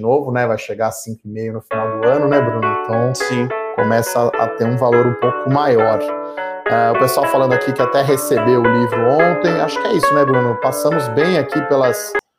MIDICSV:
0, 0, Header, 1, 2, 480
1, 0, Start_track
1, 0, Tempo, 600000
1, 1377, Time_signature, 12, 3, 24, 8
1, 2339, Tempo, 574163
1, 5699, Tempo, 566038
1, 8579, Tempo, 591133
1, 9539, Tempo, 635593
1, 10045, End_track
2, 0, Start_track
2, 0, Title_t, "Lute"
2, 0, Program_c, 0, 24
2, 1367, Note_on_c, 0, 61, 74
2, 1377, Note_on_c, 0, 57, 68
2, 1551, Note_off_c, 0, 57, 0
2, 1604, Note_off_c, 0, 61, 0
2, 1621, Note_on_c, 0, 54, 68
2, 1622, Note_on_c, 0, 62, 80
2, 1796, Note_off_c, 0, 54, 0
2, 1852, Note_off_c, 0, 62, 0
2, 1855, Note_on_c, 0, 64, 81
2, 1864, Note_on_c, 0, 56, 74
2, 2037, Note_off_c, 0, 56, 0
2, 2090, Note_off_c, 0, 64, 0
2, 2099, Note_on_c, 0, 66, 85
2, 2104, Note_on_c, 0, 57, 67
2, 2274, Note_off_c, 0, 57, 0
2, 2341, Note_on_c, 0, 61, 68
2, 2516, Note_off_c, 0, 61, 0
2, 2561, Note_off_c, 0, 66, 0
2, 2572, Note_on_c, 0, 68, 82
2, 2576, Note_on_c, 0, 59, 65
2, 2751, Note_off_c, 0, 59, 0
2, 2807, Note_off_c, 0, 68, 0
2, 2821, Note_on_c, 0, 69, 77
2, 2825, Note_on_c, 0, 57, 64
2, 2995, Note_off_c, 0, 57, 0
2, 3049, Note_off_c, 0, 69, 0
2, 3055, Note_on_c, 0, 56, 56
2, 3058, Note_on_c, 0, 71, 82
2, 3227, Note_off_c, 0, 56, 0
2, 3291, Note_on_c, 0, 54, 72
2, 3464, Note_off_c, 0, 54, 0
2, 3513, Note_off_c, 0, 71, 0
2, 3519, Note_on_c, 0, 69, 73
2, 3523, Note_on_c, 0, 52, 62
2, 3701, Note_off_c, 0, 52, 0
2, 3778, Note_on_c, 0, 54, 66
2, 3951, Note_off_c, 0, 54, 0
2, 3990, Note_off_c, 0, 69, 0
2, 4011, Note_on_c, 0, 68, 86
2, 4012, Note_on_c, 0, 52, 73
2, 4188, Note_off_c, 0, 52, 0
2, 4244, Note_off_c, 0, 68, 0
2, 4256, Note_on_c, 0, 50, 70
2, 4259, Note_on_c, 0, 66, 80
2, 4429, Note_off_c, 0, 50, 0
2, 4498, Note_on_c, 0, 49, 74
2, 4670, Note_off_c, 0, 49, 0
2, 4717, Note_off_c, 0, 66, 0
2, 4732, Note_on_c, 0, 69, 89
2, 4740, Note_on_c, 0, 50, 83
2, 4911, Note_off_c, 0, 50, 0
2, 4980, Note_on_c, 0, 52, 69
2, 5152, Note_off_c, 0, 52, 0
2, 5223, Note_on_c, 0, 54, 80
2, 5395, Note_off_c, 0, 54, 0
2, 5428, Note_off_c, 0, 69, 0
2, 5461, Note_on_c, 0, 56, 78
2, 5462, Note_on_c, 0, 68, 94
2, 5634, Note_off_c, 0, 56, 0
2, 5691, Note_off_c, 0, 68, 0
2, 5699, Note_on_c, 0, 57, 74
2, 5701, Note_on_c, 0, 66, 75
2, 5874, Note_off_c, 0, 57, 0
2, 5931, Note_off_c, 0, 66, 0
2, 5943, Note_on_c, 0, 56, 66
2, 5946, Note_on_c, 0, 64, 84
2, 6117, Note_off_c, 0, 56, 0
2, 6175, Note_off_c, 0, 64, 0
2, 6183, Note_on_c, 0, 68, 105
2, 6188, Note_on_c, 0, 54, 82
2, 6361, Note_off_c, 0, 54, 0
2, 6413, Note_on_c, 0, 66, 72
2, 6416, Note_off_c, 0, 68, 0
2, 6417, Note_on_c, 0, 52, 72
2, 6594, Note_off_c, 0, 52, 0
2, 6663, Note_on_c, 0, 50, 81
2, 6836, Note_off_c, 0, 50, 0
2, 6879, Note_off_c, 0, 66, 0
2, 6908, Note_on_c, 0, 49, 78
2, 6908, Note_on_c, 0, 64, 90
2, 7079, Note_off_c, 0, 49, 0
2, 7134, Note_off_c, 0, 64, 0
2, 7141, Note_on_c, 0, 54, 82
2, 7142, Note_on_c, 0, 71, 109
2, 7313, Note_off_c, 0, 54, 0
2, 7369, Note_off_c, 0, 71, 0
2, 7377, Note_on_c, 0, 52, 93
2, 7377, Note_on_c, 0, 69, 93
2, 7549, Note_off_c, 0, 52, 0
2, 7604, Note_off_c, 0, 69, 0
2, 7608, Note_on_c, 0, 68, 106
2, 7613, Note_on_c, 0, 50, 86
2, 7784, Note_off_c, 0, 50, 0
2, 7839, Note_off_c, 0, 68, 0
2, 7843, Note_on_c, 0, 69, 108
2, 7847, Note_on_c, 0, 49, 85
2, 8076, Note_off_c, 0, 69, 0
2, 8085, Note_on_c, 0, 71, 95
2, 8313, Note_off_c, 0, 71, 0
2, 8316, Note_on_c, 0, 73, 114
2, 8372, Note_off_c, 0, 49, 0
2, 8505, Note_off_c, 0, 73, 0
2, 8524, Note_on_c, 0, 73, 85
2, 8572, Note_off_c, 0, 73, 0
2, 8576, Note_on_c, 0, 71, 103
2, 8577, Note_on_c, 0, 47, 80
2, 8749, Note_off_c, 0, 47, 0
2, 8807, Note_on_c, 0, 50, 80
2, 8981, Note_off_c, 0, 50, 0
2, 9031, Note_off_c, 0, 71, 0
2, 9046, Note_on_c, 0, 69, 101
2, 9049, Note_on_c, 0, 54, 80
2, 9223, Note_off_c, 0, 54, 0
2, 9279, Note_off_c, 0, 69, 0
2, 9283, Note_on_c, 0, 68, 86
2, 9293, Note_on_c, 0, 49, 73
2, 9471, Note_off_c, 0, 49, 0
2, 9525, Note_off_c, 0, 68, 0
2, 9536, Note_on_c, 0, 53, 74
2, 9539, Note_on_c, 0, 69, 86
2, 9708, Note_off_c, 0, 53, 0
2, 9765, Note_off_c, 0, 69, 0
2, 9776, Note_on_c, 0, 68, 84
2, 9781, Note_on_c, 0, 56, 77
2, 9954, Note_off_c, 0, 56, 0
2, 10002, Note_off_c, 0, 68, 0
2, 10011, Note_on_c, 0, 68, 95
2, 10021, Note_on_c, 0, 54, 65
2, 10045, Note_off_c, 0, 54, 0
2, 10045, Note_off_c, 0, 68, 0
2, 10045, End_track
0, 0, End_of_file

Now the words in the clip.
novo, né? Vai chegar a 5,5 no final do ano, né, Bruno? Então, Sim. começa a ter um valor um pouco maior. Uh, o pessoal falando aqui que até recebeu o livro ontem. Acho que é isso, né, Bruno? Passamos bem aqui pelas,